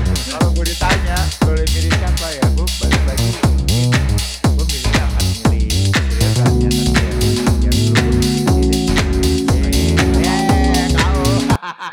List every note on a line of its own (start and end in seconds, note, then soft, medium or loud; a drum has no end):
0.05 0.13 F#2 loud
0.05 closed hi-hat medium
0.05 tambourine soft
0.16 closed hi-hat medium
0.16 open hi-hat loud
0.16 tambourine medium
0.31 closed hi-hat medium
0.31 tambourine soft
0.40 kick loud
0.40 closed hi-hat medium
0.40 tambourine medium
0.56 closed hi-hat medium
0.56 closed hi-hat soft
0.66 closed hi-hat medium
0.66 open hi-hat loud
0.66 tambourine loud
0.81 1.13 F#1 loud
0.81 snare medium
0.81 closed hi-hat medium
0.81 tambourine soft
0.91 kick loud
0.91 snare loud
0.91 clap loud
0.91 closed hi-hat medium
0.91 tambourine medium
1.06 closed hi-hat soft
1.06 tambourine soft
1.16 1.28 D#2 medium
1.16 closed hi-hat medium
1.16 open hi-hat loud
1.16 tambourine medium
1.31 closed hi-hat medium
1.31 tambourine soft
1.41 1.68 F#1 medium
1.41 kick loud
1.41 closed hi-hat medium
1.41 tambourine medium
1.57 closed hi-hat soft
1.67 1.93 E2 medium
1.67 closed hi-hat medium
1.67 open hi-hat loud
1.67 tambourine medium
1.81 closed hi-hat medium
1.81 tambourine soft
1.92 2.04 F#2 medium
1.92 kick loud
1.92 snare loud
1.92 clap loud
1.92 closed hi-hat medium
1.92 tambourine medium
2.07 2.15 C#2 loud
2.07 closed hi-hat soft
2.07 closed hi-hat medium
2.07 tambourine soft
2.17 closed hi-hat medium
2.17 open hi-hat loud
2.17 tambourine medium
2.31 closed hi-hat medium
2.31 tambourine soft
2.42 kick loud
2.42 closed hi-hat medium
2.42 tambourine medium
2.58 closed hi-hat soft
2.67 open hi-hat loud
2.67 open hi-hat medium
2.67 tambourine loud
2.83 3.15 C#2 loud
2.83 closed hi-hat medium
2.83 closed hi-hat soft
2.83 tambourine soft
2.93 kick loud
2.93 snare loud
2.93 clap loud
2.93 closed hi-hat medium
2.93 tambourine medium
3.08 closed hi-hat soft
3.08 tambourine soft
3.17 3.30 A#2 medium
3.17 closed hi-hat medium
3.17 open hi-hat loud
3.17 tambourine medium
3.32 snare soft
3.32 closed hi-hat medium
3.32 tambourine soft
3.43 3.70 C#2 medium
3.43 kick loud
3.43 closed hi-hat medium
3.43 tambourine medium
3.58 closed hi-hat soft
3.68 3.95 B2 medium
3.68 closed hi-hat medium
3.68 open hi-hat loud
3.68 tambourine loud
3.84 closed hi-hat medium
3.84 tambourine soft
3.94 4.06 C#3 medium
3.94 kick loud
3.94 snare loud
3.94 clap loud
3.94 closed hi-hat medium
3.94 tambourine medium
4.09 4.17 G#2 medium
4.09 closed hi-hat medium
4.09 tambourine soft
4.18 closed hi-hat medium
4.18 open hi-hat loud
4.18 tambourine medium
4.34 closed hi-hat medium
4.34 tambourine soft
4.44 kick loud
4.44 closed hi-hat medium
4.44 tambourine medium
4.59 closed hi-hat soft
4.59 tambourine soft
4.69 closed hi-hat medium
4.69 open hi-hat loud
4.69 tambourine medium
4.84 5.16 A1 loud
4.84 snare medium
4.84 closed hi-hat medium
4.84 tambourine soft
4.94 kick loud
4.94 snare loud
4.94 clap loud
4.94 closed hi-hat medium
4.94 tambourine medium
5.10 closed hi-hat soft
5.10 tambourine soft
5.20 5.32 F#2 medium
5.20 closed hi-hat medium
5.20 open hi-hat loud
5.20 tambourine medium
5.35 closed hi-hat medium
5.35 tambourine soft
5.45 5.72 A1 medium
5.45 kick loud
5.45 closed hi-hat medium
5.45 tambourine soft
5.60 closed hi-hat soft
5.70 5.91 G2 medium
5.70 closed hi-hat medium
5.70 open hi-hat loud
5.70 tambourine medium
5.85 closed hi-hat medium
5.85 tambourine soft
5.95 kick loud
5.95 clap loud
5.95 closed hi-hat medium
5.95 tambourine medium
6.10 closed hi-hat medium
6.10 tambourine soft
6.21 6.32 A2 loud
6.21 open hi-hat loud
6.21 open hi-hat medium
6.21 tambourine loud
6.36 6.68 B2 medium
6.36 closed hi-hat medium
6.36 tambourine soft
6.45 7.94 D3 medium
6.45 7.94 A3 medium
6.45 7.95 B3 medium
6.45 7.95 F#4 medium
6.45 kick loud
6.45 closed hi-hat medium
6.45 tambourine soft
6.61 closed hi-hat soft
6.71 open hi-hat loud
6.71 open hi-hat medium
6.71 tambourine medium
6.86 7.18 B1 loud
6.86 closed hi-hat medium
6.86 closed hi-hat soft
6.86 tambourine soft
6.96 kick loud
6.96 snare loud
6.96 clap loud
6.96 closed hi-hat medium
6.96 tambourine soft
7.11 closed hi-hat soft
7.11 tambourine soft
7.21 7.33 G#2 medium
7.21 closed hi-hat medium
7.21 open hi-hat loud
7.21 tambourine medium
7.36 snare soft
7.36 closed hi-hat medium
7.36 tambourine soft
7.47 7.73 B1 medium
7.47 kick loud
7.47 closed hi-hat medium
7.47 tambourine medium
7.62 closed hi-hat soft
7.72 7.98 A2 loud
7.72 closed hi-hat medium
7.72 open hi-hat loud
7.72 tambourine medium
7.87 closed hi-hat medium
7.87 tambourine soft
7.96 8.09 B2 medium
7.96 8.45 D3 medium
7.96 8.45 A3 medium
7.96 8.45 B3 medium
7.96 8.45 F#4 medium
7.96 kick loud
7.96 snare loud
7.96 clap loud
7.96 closed hi-hat medium
7.96 tambourine medium
8.12 8.20 F#2 loud
8.12 closed hi-hat medium
8.12 tambourine soft
8.22 closed hi-hat medium
8.22 open hi-hat loud
8.22 tambourine medium
8.37 closed hi-hat medium
8.37 tambourine soft
8.46 9.96 E3 medium
8.46 9.96 A3 medium
8.46 9.96 C#4 medium
8.46 9.97 F#4 medium
8.46 kick loud
8.46 closed hi-hat medium
8.46 tambourine medium
8.63 closed hi-hat soft
8.73 closed hi-hat medium
8.73 open hi-hat loud
8.73 tambourine medium
8.87 9.20 F#1 loud
8.87 snare medium
8.87 closed hi-hat medium
8.87 tambourine soft
8.98 kick loud
8.98 snare loud
8.98 clap loud
8.98 closed hi-hat medium
8.98 tambourine medium
9.13 closed hi-hat soft
9.13 tambourine soft
9.23 9.35 D#2 medium
9.23 closed hi-hat medium
9.23 open hi-hat loud
9.23 tambourine medium
9.38 closed hi-hat medium
9.38 tambourine soft
9.48 9.75 F#1 medium
9.48 kick loud
9.48 closed hi-hat medium
9.48 tambourine soft
9.63 closed hi-hat soft
9.73 10.00 E2 loud
9.73 closed hi-hat medium
9.73 open hi-hat loud
9.73 tambourine medium
9.88 closed hi-hat medium
9.88 tambourine soft
9.98 10.11 F#2 medium
9.98 10.46 E3 medium
9.98 10.47 A3 medium
9.98 10.47 C#4 medium
9.98 10.47 F#4 medium
9.98 kick loud
9.98 snare loud
9.98 clap loud
9.98 closed hi-hat medium
9.98 tambourine medium
10.14 10.22 C#2 loud
10.14 closed hi-hat medium
10.14 closed hi-hat soft
10.14 tambourine soft
10.24 closed hi-hat medium
10.24 open hi-hat loud
10.24 tambourine medium
10.39 closed hi-hat medium
10.39 tambourine soft
10.48 11.56 E3 medium
10.48 11.56 B3 medium
10.48 11.56 C#4 medium
10.48 11.56 G#4 medium
10.48 kick loud
10.48 closed hi-hat medium
10.48 tambourine soft
10.48 riser medium
10.64 closed hi-hat medium
10.74 open hi-hat medium
10.74 open hi-hat loud
10.74 tambourine medium
10.89 11.21 C#2 loud
10.89 closed hi-hat soft
10.89 closed hi-hat medium
10.89 tambourine soft
10.99 kick loud
10.99 snare loud
10.99 clap loud
10.99 closed hi-hat medium
10.99 tambourine soft
11.15 closed hi-hat soft
11.15 tambourine soft
11.25 11.37 A#2 medium
11.25 closed hi-hat medium
11.25 open hi-hat loud
11.25 tambourine medium
11.40 snare soft
11.40 closed hi-hat medium
11.40 tambourine soft
11.50 11.56 C#2 medium
11.50 kick loud
11.50 closed hi-hat medium
11.50 tambourine soft